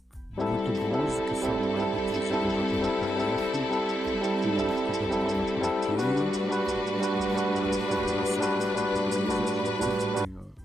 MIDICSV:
0, 0, Header, 1, 4, 480
1, 0, Start_track
1, 0, Tempo, 697674
1, 271, Time_signature, 4, 2, 24, 8
1, 7051, End_track
2, 0, Start_track
2, 0, Title_t, "String section"
2, 0, Program_c, 0, 48
2, 270, Note_on_c, 0, 55, 64
2, 270, Note_on_c, 0, 64, 57
2, 270, Note_on_c, 0, 69, 71
2, 272, Note_on_c, 0, 60, 56
2, 4083, Note_off_c, 0, 64, 0
2, 4083, Note_off_c, 0, 69, 0
2, 4084, Note_off_c, 0, 60, 0
2, 4110, Note_on_c, 0, 62, 61
2, 4111, Note_on_c, 0, 66, 56
2, 4112, Note_on_c, 0, 71, 75
2, 4113, Note_on_c, 0, 45, 64
2, 6012, Note_off_c, 0, 66, 0
2, 7051, Note_off_c, 0, 45, 0
2, 7051, Note_off_c, 0, 55, 0
2, 7051, Note_off_c, 0, 62, 0
2, 7051, Note_off_c, 0, 71, 0
2, 7051, End_track
3, 0, Start_track
3, 0, Title_t, "Tine electric piano"
3, 0, Program_c, 1, 4
3, 258, Note_on_c, 1, 55, 70
3, 267, Note_on_c, 1, 60, 66
3, 275, Note_on_c, 1, 64, 66
3, 284, Note_on_c, 1, 69, 75
3, 601, Note_off_c, 1, 55, 0
3, 605, Note_off_c, 1, 60, 0
3, 609, Note_off_c, 1, 64, 0
3, 613, Note_off_c, 1, 69, 0
3, 624, Note_on_c, 1, 55, 65
3, 631, Note_on_c, 1, 60, 58
3, 639, Note_on_c, 1, 64, 57
3, 647, Note_on_c, 1, 69, 72
3, 957, Note_off_c, 1, 55, 0
3, 961, Note_off_c, 1, 60, 0
3, 965, Note_off_c, 1, 64, 0
3, 969, Note_off_c, 1, 69, 0
3, 974, Note_on_c, 1, 55, 66
3, 984, Note_on_c, 1, 60, 62
3, 992, Note_on_c, 1, 64, 63
3, 1001, Note_on_c, 1, 69, 66
3, 1195, Note_off_c, 1, 55, 0
3, 1200, Note_off_c, 1, 60, 0
3, 1204, Note_off_c, 1, 64, 0
3, 1209, Note_off_c, 1, 69, 0
3, 1214, Note_on_c, 1, 55, 63
3, 1223, Note_on_c, 1, 60, 58
3, 1231, Note_on_c, 1, 64, 58
3, 1240, Note_on_c, 1, 69, 68
3, 1559, Note_off_c, 1, 55, 0
3, 1563, Note_off_c, 1, 60, 0
3, 1567, Note_off_c, 1, 64, 0
3, 1572, Note_off_c, 1, 69, 0
3, 1582, Note_on_c, 1, 55, 67
3, 1590, Note_on_c, 1, 60, 59
3, 1599, Note_on_c, 1, 64, 66
3, 1608, Note_on_c, 1, 69, 74
3, 1916, Note_off_c, 1, 55, 0
3, 1920, Note_off_c, 1, 60, 0
3, 1924, Note_off_c, 1, 64, 0
3, 1929, Note_off_c, 1, 69, 0
3, 1934, Note_on_c, 1, 55, 77
3, 1942, Note_on_c, 1, 60, 71
3, 1952, Note_on_c, 1, 64, 71
3, 1960, Note_on_c, 1, 69, 79
3, 2155, Note_off_c, 1, 55, 0
3, 2159, Note_off_c, 1, 60, 0
3, 2164, Note_off_c, 1, 64, 0
3, 2168, Note_off_c, 1, 69, 0
3, 2175, Note_on_c, 1, 55, 70
3, 2183, Note_on_c, 1, 60, 62
3, 2192, Note_on_c, 1, 64, 63
3, 2201, Note_on_c, 1, 69, 78
3, 2519, Note_off_c, 1, 55, 0
3, 2523, Note_off_c, 1, 60, 0
3, 2528, Note_off_c, 1, 64, 0
3, 2532, Note_off_c, 1, 69, 0
3, 2541, Note_on_c, 1, 55, 64
3, 2551, Note_on_c, 1, 60, 59
3, 2559, Note_on_c, 1, 64, 60
3, 2568, Note_on_c, 1, 69, 74
3, 2876, Note_off_c, 1, 55, 0
3, 2881, Note_off_c, 1, 60, 0
3, 2884, Note_off_c, 1, 64, 0
3, 2889, Note_off_c, 1, 69, 0
3, 2896, Note_on_c, 1, 55, 68
3, 2905, Note_on_c, 1, 60, 62
3, 2914, Note_on_c, 1, 64, 59
3, 2923, Note_on_c, 1, 69, 70
3, 3117, Note_off_c, 1, 55, 0
3, 3121, Note_off_c, 1, 60, 0
3, 3125, Note_off_c, 1, 64, 0
3, 3130, Note_off_c, 1, 69, 0
3, 3137, Note_on_c, 1, 55, 66
3, 3147, Note_on_c, 1, 60, 61
3, 3155, Note_on_c, 1, 64, 62
3, 3163, Note_on_c, 1, 69, 71
3, 3480, Note_off_c, 1, 55, 0
3, 3485, Note_off_c, 1, 60, 0
3, 3489, Note_off_c, 1, 64, 0
3, 3493, Note_off_c, 1, 69, 0
3, 3504, Note_on_c, 1, 55, 66
3, 3513, Note_on_c, 1, 60, 62
3, 3521, Note_on_c, 1, 64, 63
3, 3531, Note_on_c, 1, 69, 71
3, 3837, Note_off_c, 1, 55, 0
3, 3842, Note_off_c, 1, 60, 0
3, 3846, Note_off_c, 1, 64, 0
3, 3850, Note_off_c, 1, 69, 0
3, 3856, Note_on_c, 1, 55, 75
3, 3865, Note_on_c, 1, 60, 74
3, 3874, Note_on_c, 1, 64, 69
3, 3882, Note_on_c, 1, 69, 90
3, 4076, Note_off_c, 1, 55, 0
3, 4081, Note_off_c, 1, 60, 0
3, 4085, Note_off_c, 1, 64, 0
3, 4089, Note_off_c, 1, 69, 0
3, 4097, Note_on_c, 1, 55, 67
3, 4107, Note_on_c, 1, 62, 61
3, 4115, Note_on_c, 1, 66, 65
3, 4124, Note_on_c, 1, 71, 76
3, 4440, Note_off_c, 1, 55, 0
3, 4445, Note_off_c, 1, 62, 0
3, 4449, Note_off_c, 1, 66, 0
3, 4453, Note_off_c, 1, 71, 0
3, 4463, Note_on_c, 1, 55, 66
3, 4471, Note_on_c, 1, 62, 62
3, 4479, Note_on_c, 1, 66, 63
3, 4489, Note_on_c, 1, 71, 75
3, 4797, Note_off_c, 1, 55, 0
3, 4801, Note_off_c, 1, 62, 0
3, 4805, Note_off_c, 1, 66, 0
3, 4810, Note_off_c, 1, 71, 0
3, 4816, Note_on_c, 1, 55, 71
3, 4826, Note_on_c, 1, 62, 61
3, 4834, Note_on_c, 1, 66, 61
3, 4842, Note_on_c, 1, 71, 73
3, 5036, Note_off_c, 1, 55, 0
3, 5041, Note_off_c, 1, 62, 0
3, 5045, Note_off_c, 1, 66, 0
3, 5049, Note_off_c, 1, 71, 0
3, 5056, Note_on_c, 1, 55, 65
3, 5065, Note_on_c, 1, 62, 60
3, 5073, Note_on_c, 1, 66, 64
3, 5082, Note_on_c, 1, 71, 74
3, 5400, Note_off_c, 1, 55, 0
3, 5404, Note_off_c, 1, 62, 0
3, 5408, Note_off_c, 1, 66, 0
3, 5412, Note_off_c, 1, 71, 0
3, 5423, Note_on_c, 1, 55, 71
3, 5431, Note_on_c, 1, 62, 62
3, 5440, Note_on_c, 1, 66, 59
3, 5449, Note_on_c, 1, 71, 74
3, 5757, Note_off_c, 1, 55, 0
3, 5760, Note_off_c, 1, 62, 0
3, 5765, Note_off_c, 1, 66, 0
3, 5769, Note_off_c, 1, 71, 0
3, 5776, Note_on_c, 1, 55, 77
3, 5784, Note_on_c, 1, 62, 76
3, 5794, Note_on_c, 1, 66, 69
3, 5801, Note_on_c, 1, 71, 92
3, 5996, Note_off_c, 1, 55, 0
3, 6000, Note_off_c, 1, 62, 0
3, 6005, Note_off_c, 1, 66, 0
3, 6009, Note_off_c, 1, 71, 0
3, 6016, Note_on_c, 1, 55, 69
3, 6024, Note_on_c, 1, 62, 67
3, 6033, Note_on_c, 1, 66, 61
3, 6041, Note_on_c, 1, 71, 78
3, 6359, Note_off_c, 1, 55, 0
3, 6363, Note_off_c, 1, 62, 0
3, 6368, Note_off_c, 1, 66, 0
3, 6372, Note_off_c, 1, 71, 0
3, 6384, Note_on_c, 1, 55, 67
3, 6392, Note_on_c, 1, 62, 62
3, 6400, Note_on_c, 1, 66, 63
3, 6408, Note_on_c, 1, 71, 72
3, 6717, Note_off_c, 1, 55, 0
3, 6721, Note_off_c, 1, 62, 0
3, 6725, Note_off_c, 1, 66, 0
3, 6729, Note_off_c, 1, 71, 0
3, 6737, Note_on_c, 1, 55, 64
3, 6747, Note_on_c, 1, 62, 62
3, 6755, Note_on_c, 1, 66, 61
3, 6764, Note_on_c, 1, 71, 73
3, 6957, Note_off_c, 1, 55, 0
3, 6962, Note_off_c, 1, 62, 0
3, 6966, Note_off_c, 1, 66, 0
3, 6970, Note_off_c, 1, 71, 0
3, 6973, Note_on_c, 1, 55, 64
3, 6982, Note_on_c, 1, 62, 58
3, 6991, Note_on_c, 1, 66, 61
3, 7000, Note_on_c, 1, 71, 76
3, 7051, Note_off_c, 1, 55, 0
3, 7051, Note_off_c, 1, 62, 0
3, 7051, Note_off_c, 1, 66, 0
3, 7051, Note_off_c, 1, 71, 0
3, 7051, End_track
4, 0, Start_track
4, 0, Title_t, "Drums"
4, 275, Note_on_c, 9, 82, 37
4, 344, Note_off_c, 9, 82, 0
4, 402, Note_on_c, 9, 82, 18
4, 471, Note_off_c, 9, 82, 0
4, 515, Note_on_c, 9, 82, 67
4, 584, Note_off_c, 9, 82, 0
4, 640, Note_on_c, 9, 82, 29
4, 709, Note_off_c, 9, 82, 0
4, 756, Note_on_c, 9, 82, 37
4, 825, Note_off_c, 9, 82, 0
4, 881, Note_on_c, 9, 82, 19
4, 950, Note_off_c, 9, 82, 0
4, 994, Note_on_c, 9, 82, 61
4, 1063, Note_off_c, 9, 82, 0
4, 1121, Note_on_c, 9, 82, 28
4, 1190, Note_off_c, 9, 82, 0
4, 1234, Note_on_c, 9, 82, 38
4, 1303, Note_off_c, 9, 82, 0
4, 1360, Note_on_c, 9, 82, 19
4, 1429, Note_off_c, 9, 82, 0
4, 1473, Note_on_c, 9, 82, 64
4, 1542, Note_off_c, 9, 82, 0
4, 1602, Note_on_c, 9, 82, 27
4, 1671, Note_off_c, 9, 82, 0
4, 1716, Note_on_c, 9, 82, 38
4, 1785, Note_off_c, 9, 82, 0
4, 1844, Note_on_c, 9, 82, 18
4, 1913, Note_off_c, 9, 82, 0
4, 1954, Note_on_c, 9, 82, 69
4, 2023, Note_off_c, 9, 82, 0
4, 2083, Note_on_c, 9, 82, 28
4, 2151, Note_off_c, 9, 82, 0
4, 2199, Note_on_c, 9, 82, 39
4, 2267, Note_off_c, 9, 82, 0
4, 2325, Note_on_c, 9, 82, 20
4, 2394, Note_off_c, 9, 82, 0
4, 2436, Note_on_c, 9, 82, 73
4, 2505, Note_off_c, 9, 82, 0
4, 2563, Note_on_c, 9, 82, 29
4, 2632, Note_off_c, 9, 82, 0
4, 2676, Note_on_c, 9, 82, 38
4, 2745, Note_off_c, 9, 82, 0
4, 2802, Note_on_c, 9, 82, 20
4, 2871, Note_off_c, 9, 82, 0
4, 2916, Note_on_c, 9, 82, 69
4, 2985, Note_off_c, 9, 82, 0
4, 3043, Note_on_c, 9, 82, 31
4, 3111, Note_off_c, 9, 82, 0
4, 3156, Note_on_c, 9, 82, 39
4, 3225, Note_off_c, 9, 82, 0
4, 3284, Note_on_c, 9, 82, 19
4, 3352, Note_off_c, 9, 82, 0
4, 3397, Note_on_c, 9, 82, 63
4, 3466, Note_off_c, 9, 82, 0
4, 3523, Note_on_c, 9, 82, 31
4, 3592, Note_off_c, 9, 82, 0
4, 3639, Note_on_c, 9, 82, 40
4, 3708, Note_off_c, 9, 82, 0
4, 3766, Note_on_c, 9, 82, 18
4, 3835, Note_off_c, 9, 82, 0
4, 3879, Note_on_c, 9, 82, 73
4, 3948, Note_off_c, 9, 82, 0
4, 4007, Note_on_c, 9, 82, 29
4, 4076, Note_off_c, 9, 82, 0
4, 4121, Note_on_c, 9, 82, 39
4, 4190, Note_off_c, 9, 82, 0
4, 4247, Note_on_c, 9, 82, 19
4, 4315, Note_off_c, 9, 82, 0
4, 4360, Note_on_c, 9, 82, 75
4, 4429, Note_off_c, 9, 82, 0
4, 4486, Note_on_c, 9, 82, 30
4, 4555, Note_off_c, 9, 82, 0
4, 4599, Note_on_c, 9, 82, 42
4, 4668, Note_off_c, 9, 82, 0
4, 4725, Note_on_c, 9, 82, 20
4, 4794, Note_off_c, 9, 82, 0
4, 4837, Note_on_c, 9, 82, 64
4, 4905, Note_off_c, 9, 82, 0
4, 4962, Note_on_c, 9, 82, 33
4, 5031, Note_off_c, 9, 82, 0
4, 5075, Note_on_c, 9, 82, 40
4, 5144, Note_off_c, 9, 82, 0
4, 5201, Note_on_c, 9, 82, 21
4, 5269, Note_off_c, 9, 82, 0
4, 5316, Note_on_c, 9, 82, 73
4, 5385, Note_off_c, 9, 82, 0
4, 5444, Note_on_c, 9, 82, 29
4, 5513, Note_off_c, 9, 82, 0
4, 5557, Note_on_c, 9, 82, 41
4, 5626, Note_off_c, 9, 82, 0
4, 5684, Note_on_c, 9, 82, 18
4, 5752, Note_off_c, 9, 82, 0
4, 5797, Note_on_c, 9, 82, 66
4, 5866, Note_off_c, 9, 82, 0
4, 5924, Note_on_c, 9, 82, 33
4, 5993, Note_off_c, 9, 82, 0
4, 6036, Note_on_c, 9, 82, 38
4, 6104, Note_off_c, 9, 82, 0
4, 6161, Note_on_c, 9, 82, 19
4, 6230, Note_off_c, 9, 82, 0
4, 6274, Note_on_c, 9, 82, 74
4, 6343, Note_off_c, 9, 82, 0
4, 6401, Note_on_c, 9, 82, 29
4, 6469, Note_off_c, 9, 82, 0
4, 6515, Note_on_c, 9, 82, 38
4, 6584, Note_off_c, 9, 82, 0
4, 6643, Note_on_c, 9, 82, 19
4, 6712, Note_off_c, 9, 82, 0
4, 6755, Note_on_c, 9, 82, 67
4, 6824, Note_off_c, 9, 82, 0
4, 6882, Note_on_c, 9, 82, 32
4, 6951, Note_off_c, 9, 82, 0
4, 6996, Note_on_c, 9, 82, 40
4, 7051, Note_off_c, 9, 82, 0
4, 7051, End_track
0, 0, End_of_file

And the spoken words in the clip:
muito bons, que são árbitros IBJJF, que, que dão aula por aqui. A Federação Portuguesa de Jiu-Jitsu tem